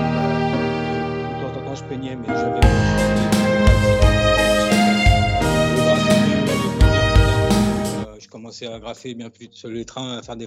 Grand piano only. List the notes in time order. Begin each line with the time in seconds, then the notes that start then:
Already playing: D#2 A#2 A#3 D#4 G4 D#5
0.53 A#3 D#4 G4 C#5
2.28 A#3 D#4 G4 F5
2.62 G#2 D#3 D#4 G#4 C5
4.03 D#4 G#4 C5
4.37 D#4 G#4 C5
5.41 D#2 A#2 D#4 G4 A#4
6.81 D#4 G4 A#4
7.15 D#4 G4 A#4